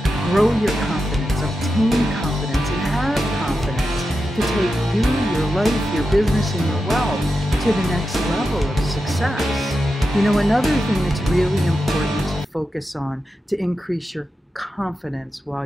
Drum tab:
CC |x-x-x-x-x-x-x-x-|x-x-x-x-x-x-x-x-|x-x-x-x-x-x-x-x-|x-x-x-x-x-x-x-x-|
SD |----o-------o---|----o-------o---|----o-------o---|----o-------o---|
BD |o------oo-------|o------oo-------|o------oo-------|o------oo-------|

CC |x-x-x-x-x-x-x-x-|
SD |----o-------o---|
BD |o------oo-------|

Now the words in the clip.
grow your confidence, obtain confidence, and have confidence to take you, your life, your business, and your wealth to the next level of success. You know, another thing that's really important to focus on to increase your confidence while